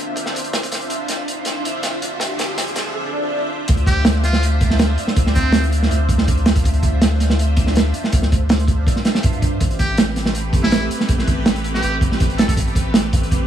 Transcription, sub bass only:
3.69 4.97 D2 loud
5.16 5.89 D2 loud
5.90 6.63 D2 medium
6.64 7.92 D2 loud
8.13 8.85 D2 loud
9.24 9.59 G2 loud
9.61 10.89 A1 loud
11.09 11.82 A1 loud
11.83 12.56 A1 medium
12.57 13.47 A1 loud

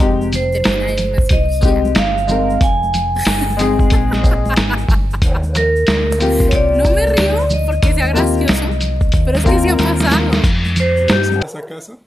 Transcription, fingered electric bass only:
0.00 0.62 F1 medium
0.66 1.28 G1 medium
1.31 1.93 C2 medium
1.96 2.58 G1 medium
2.61 3.23 F1 medium
3.26 3.88 G1 medium
3.92 4.54 A#1 medium
4.57 4.88 G#1 medium
4.89 5.20 G1 medium
5.22 5.84 D#2 loud
5.88 6.49 D2 medium
6.53 7.14 C2 medium
7.18 7.80 D2 medium
7.83 8.45 D#2 loud
8.49 9.10 C2 medium
9.14 9.76 D#2 medium
9.79 10.41 D#2 loud
10.44 11.06 F2 medium
11.09 11.43 G2 medium

